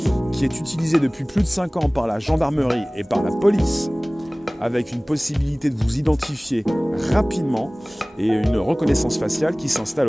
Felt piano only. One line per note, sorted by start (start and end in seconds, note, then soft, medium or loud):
0.05 1.34 F#3 medium
0.05 1.35 G#3 medium
0.05 1.35 B3 medium
0.05 1.36 D#4 medium
0.10 1.37 G#4 medium
2.26 2.68 D#5 medium
2.72 3.12 F#5 medium
3.14 3.50 F#3 medium
3.14 3.50 G#3 medium
3.14 3.51 B3 medium
3.14 3.51 D#4 medium
3.14 3.56 G#5 medium
3.18 3.52 G#4 medium
3.57 4.87 E3 medium
3.57 4.87 G#3 medium
3.57 4.88 B3 medium
3.57 4.88 C#4 medium
3.57 4.89 G#4 medium
6.65 7.02 E3 medium
6.65 7.02 G#3 medium
6.65 7.03 B3 medium
6.65 7.04 C#4 medium
6.70 7.04 A#4 loud
7.09 8.39 F#3 medium
7.09 8.40 G#3 medium
7.09 8.40 B3 medium
7.09 7.56 D#4 medium
7.14 7.57 G#4 medium
8.29 8.44 A#4 medium
8.29 8.44 F#5 medium
8.45 8.72 F#4 medium
8.45 8.72 D#5 medium
8.73 8.86 D#4 medium
8.73 9.15 B4 medium
8.84 9.97 E3 loud
8.84 9.98 G#3 medium
8.84 9.98 A#3 medium
8.84 9.99 D#4 medium
8.89 10.00 F#4 loud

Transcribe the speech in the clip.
qui est utilisée depuis plus de 5 ans par la gendarmerie et par la police, avec une possibilité de vous identifier rapidement et une reconnaissance faciale qui s'installe